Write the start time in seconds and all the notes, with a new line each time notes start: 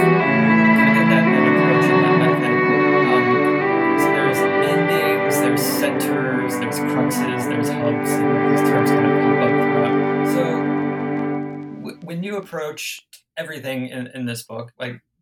Already playing: F#4 G4
0.00 E3
0.20 A2 C#3 C#4 E4
0.48 E3 E4
0.73 C#3 C#4
1.00 E3 E4
1.26 D3 F#3 C4 F#4
1.54 E3 D4
1.83 F#3 C4
2.13 E3 D4
2.39 G2 B2 B3 F#4
2.71 D3 D4
3.02 B2 B3
3.32 D3 D4
3.61 G2 B2 E4 G4
3.95 D3
4.25 B2 D4
4.57 D3
4.90 G2 B2
5.25 D3
5.59 B2 C4
5.95 D3
6.30 G2 B2 B3
6.67 D3
7.06 B2
7.43 D3
7.81 G2 D3 B3 G4